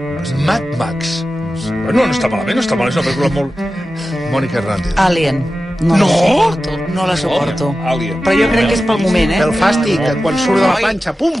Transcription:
0.00 0.17 D3 medium
0.17 0.31 F3 soft
0.32 0.46 E3 soft
0.44 0.73 D3 soft
0.74 1.64 E3 medium
1.63 1.93 A2 medium
1.94 2.21 B3 medium
2.20 2.34 A3 medium
2.35 2.48 G3 soft
2.48 2.76 A3 medium
2.76 2.90 G3 medium
2.90 3.03 F3 soft
3.04 3.31 E3 soft
3.31 3.39 F3 medium
3.57 3.71 G3 medium
3.72 3.85 F3 soft
3.85 4.12 E3 soft
4.12 4.39 D3 medium
4.39 4.53 F3 soft
4.53 4.66 G3 soft
4.66 4.94 F3 medium
4.96 5.23 E3 medium
5.23 5.36 D3 medium
5.38 5.50 E3 medium
5.51 5.76 F3 medium
5.80 6.04 E3 medium
6.05 6.17 D3 medium
6.19 6.31 F3 medium
6.33 6.59 E3 soft
6.58 6.85 D3 medium
6.85 6.99 F3 medium
7.01 7.13 E3 soft
7.15 7.41 D3 medium
7.42 8.24 E3 medium
8.24 8.50 C#4 medium
8.51 8.77 A#3 medium
8.78 8.91 A3 medium
8.93 9.05 G3 medium
9.06 9.32 A3 medium
9.32 9.45 G3 medium
9.47 9.59 A3 medium
9.61 9.87 A#3 medium
9.89 10.14 D3 medium
10.16 10.28 A3 medium
10.30 10.42 C4 medium
10.45 10.70 B3 medium

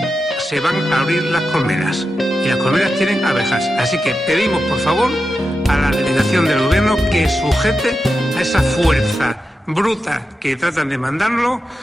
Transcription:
0.04 0.32 D#5 medium
0.31 0.38 C#5 medium
0.57 1.60 B4 medium
0.71 1.58 D#3 medium
0.71 1.58 G#3 medium
0.71 1.58 C#4 medium
0.71 1.58 F#4 medium
1.38 1.63 D#5 medium
1.65 1.89 D#3 medium
1.65 1.90 G#3 medium
1.65 1.89 C#4 medium
1.65 1.90 F#4 medium
1.65 1.90 F#5 medium
1.91 2.16 G3 medium
1.91 2.16 C4 medium
1.91 2.16 F4 medium
1.91 2.16 A#4 medium
2.18 2.29 G3 medium
2.18 2.30 C4 medium
2.18 2.30 F4 medium
2.18 2.31 G4 medium
2.18 2.69 C5 medium
2.31 3.05 G3 medium
2.31 3.05 C4 medium
2.31 3.05 F4 medium
2.31 3.06 G4 medium
2.73 2.85 D5 medium
2.87 3.41 D5 medium
3.12 3.78 G3 medium
3.12 3.79 C4 medium
3.12 3.79 F4 medium
3.12 3.79 G4 medium
3.40 3.52 G5 medium
3.52 3.79 F5 medium
3.80 4.06 D#5 medium
4.07 4.32 C#5 medium
4.32 5.03 C5 medium
4.46 5.32 D#2 medium
4.46 5.32 G3 medium
4.46 5.32 C4 medium
4.46 5.32 F4 medium
4.46 5.32 A#4 medium
5.03 5.35 A#4 medium
5.13 5.37 G#5 medium
5.38 5.63 D#2 medium
5.38 5.63 G3 medium
5.38 5.64 C4 medium
5.38 5.63 F4 medium
5.38 5.63 A#4 medium
5.38 5.64 D#5 medium
5.64 5.90 G#1 medium
5.64 5.89 G3 medium
5.64 5.90 C4 medium
5.64 5.90 F4 medium
5.64 5.90 A#4 medium
5.64 kick loud
5.64 closed hi-hat medium
5.91 6.04 G3 medium
5.91 6.04 C4 medium
5.91 6.04 F4 medium
5.91 6.04 C5 medium
5.91 6.47 C5 medium
5.91 closed hi-hat medium
6.04 6.79 C4 medium
6.04 6.79 F4 soft
6.04 6.79 G4 medium
6.04 6.79 G#4 medium
6.04 muted fretless electric bass stroke soft
6.19 6.44 G#2 medium
6.19 snare loud
6.19 closed hi-hat medium
6.45 6.58 D#5 medium
6.45 closed hi-hat medium
6.59 7.08 D#5 medium
6.72 6.84 G#2 medium
6.72 kick medium
6.72 closed hi-hat medium
6.85 7.52 C4 medium
6.85 7.52 F4 medium
6.85 7.52 G4 medium
6.85 7.52 G#4 medium
6.98 7.11 G#1 medium
6.98 kick medium
6.98 closed hi-hat medium
7.11 7.24 F2 medium
7.11 7.18 G5 medium
7.25 7.53 F5 medium
7.25 kick medium
7.25 closed hi-hat medium
7.38 muted fretless electric bass stroke soft
7.51 7.77 C2 medium
7.51 7.77 D#5 medium
7.51 kick loud
7.51 closed hi-hat medium
7.79 8.07 C#5 medium
7.79 closed hi-hat medium
7.92 muted fretless electric bass stroke soft
8.05 8.30 C3 medium
8.05 9.09 C5 medium
8.05 snare medium
8.05 closed hi-hat medium
8.19 9.05 A#3 medium
8.19 9.05 D#4 medium
8.19 9.05 G#4 medium
8.19 9.05 C5 medium
8.31 closed hi-hat medium
8.58 8.71 C3 medium
8.58 kick medium
8.58 closed hi-hat medium
8.84 8.97 C2 medium
8.84 kick medium
8.84 closed hi-hat medium
8.98 9.11 G#2 medium
9.12 9.32 A#3 medium
9.12 9.32 D#4 medium
9.12 9.32 G#4 medium
9.12 9.32 A#4 medium
9.12 closed hi-hat medium
9.24 muted fretless electric bass stroke soft

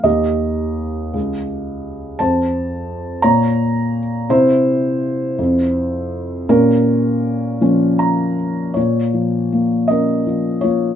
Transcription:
0.04 1.11 D#2 medium
0.04 2.17 G4 soft
0.04 2.26 D#5 medium
1.14 2.17 C#2 medium
2.19 3.21 F2 medium
2.19 3.20 C5 medium
2.19 3.27 A5 medium
3.22 4.27 A#2 medium
3.22 4.26 C#5 medium
3.22 3.98 A#5 medium
4.29 5.35 C3 medium
4.29 6.45 E4 medium
4.29 6.55 C5 medium
5.39 6.45 F2 medium
6.49 8.73 A#2 medium
6.49 7.60 C#4 medium
6.49 8.34 A#4 medium
7.61 8.73 F3 medium
7.61 8.73 A#3 soft
7.61 8.73 C#4 medium
7.99 8.72 A#5 medium
8.74 10.95 A#2 soft
8.74 9.86 F4 medium
8.74 9.93 C#5 medium
9.14 10.25 F3 soft
9.52 10.63 A#3 soft
9.88 10.95 C#4 soft
9.88 10.60 A#4 medium
9.88 10.65 D#5 medium
10.27 10.95 F3 soft
10.61 10.95 A#3 soft
10.61 10.95 F4 medium
10.61 10.95 C#5 medium

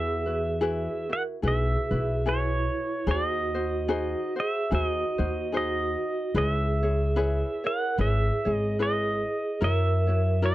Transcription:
0.00 0.86 E2 medium
0.00 0.27 E4 medium
0.00 0.26 F#4 medium
0.00 0.25 G#4 medium
0.00 1.06 G#4 medium
0.00 0.25 B4 medium
0.00 1.13 E5 medium
0.26 0.60 E4 soft
0.26 0.60 F#4 soft
0.26 0.60 B4 soft
0.61 1.09 E4 medium
0.61 1.08 F#4 medium
0.61 1.09 G#4 medium
0.61 1.10 B4 medium
1.09 1.42 E4 soft
1.09 1.43 F#4 soft
1.09 1.25 A#4 medium
1.09 1.22 F#5 medium
1.42 1.74 B1 loud
1.42 1.91 E4 medium
1.42 1.91 F#4 medium
1.42 1.90 G#4 medium
1.42 2.22 G#4 medium
1.42 1.89 B4 medium
1.48 2.30 E5 medium
1.91 2.67 B1 medium
1.91 2.25 E4 soft
1.91 2.26 F#4 soft
1.91 2.25 B4 medium
2.26 3.04 E4 medium
2.26 3.07 E4 medium
2.26 3.06 F#4 medium
2.26 3.06 G#4 medium
2.26 3.08 B4 medium
2.26 3.11 C#5 medium
3.07 4.14 D#2 medium
3.07 3.55 D#4 medium
3.07 3.54 F#4 medium
3.07 3.55 G#4 medium
3.07 3.53 C5 medium
3.11 4.35 D#5 medium
3.54 3.88 D#4 soft
3.54 3.88 F#4 soft
3.54 3.89 C5 soft
3.88 4.37 D#4 medium
3.88 4.35 F#4 medium
3.88 4.36 G#4 medium
3.88 4.35 C5 medium
4.36 4.71 F#4 soft
4.36 4.69 G#4 medium
4.36 4.71 C5 soft
4.40 4.74 E5 medium
4.71 5.02 D#2 medium
4.71 5.18 D#4 medium
4.71 5.49 F#4 medium
4.71 5.18 F#4 medium
4.71 5.18 G#4 medium
4.71 5.17 C5 medium
4.75 4.86 E5 medium
4.86 5.56 D#5 medium
5.18 5.94 D#2 medium
5.18 5.52 D#4 soft
5.18 5.53 F#4 soft
5.18 5.53 C5 medium
5.52 6.35 D#4 medium
5.52 6.31 F#4 medium
5.52 6.35 F#4 medium
5.52 6.35 G#4 medium
5.52 6.35 C5 medium
5.57 6.38 D#5 medium
6.35 7.41 C#2 loud
6.35 6.82 E4 medium
6.35 7.60 G#4 medium
6.35 6.82 G#4 medium
6.35 6.82 B4 medium
6.35 6.81 C#5 medium
6.35 6.49 D#5 medium
6.49 7.66 E5 medium
6.83 7.15 E4 soft
6.83 7.15 G#4 soft
6.83 7.16 C#5 soft
7.16 7.64 E4 medium
7.16 7.64 G#4 medium
7.16 7.64 B4 medium
7.16 7.63 C#5 medium
7.64 7.97 E4 soft
7.64 7.98 G#4 soft
7.64 7.96 A#4 medium
7.64 7.98 C#5 soft
7.64 8.01 F#5 loud
7.98 8.29 G#1 medium
7.98 8.46 E4 medium
7.98 8.76 G#4 medium
7.98 8.45 G#4 medium
7.98 8.45 B4 medium
7.98 8.44 C#5 medium
7.98 8.53 E5 medium
8.45 9.21 G#1 medium
8.45 8.78 E4 soft
8.45 8.79 G#4 soft
8.45 8.79 C#5 medium
8.53 8.77 D#5 medium
8.79 9.61 E4 medium
8.79 9.61 G#4 medium
8.79 9.60 B4 medium
8.79 9.62 C#5 medium
8.79 9.64 D#5 medium
9.61 10.55 F#2 loud
9.61 10.07 E4 medium
9.61 10.08 F#4 medium
9.61 10.07 A#4 medium
9.61 10.40 A#4 medium
9.61 10.06 C#5 medium
9.61 10.45 E5 medium
10.07 10.42 E4 soft
10.07 10.41 F#4 soft
10.07 10.42 C#5 medium
10.42 10.55 E4 medium
10.42 10.55 F#4 medium
10.42 10.55 A#4 medium
10.42 10.55 C#5 medium
10.42 10.55 D#5 medium

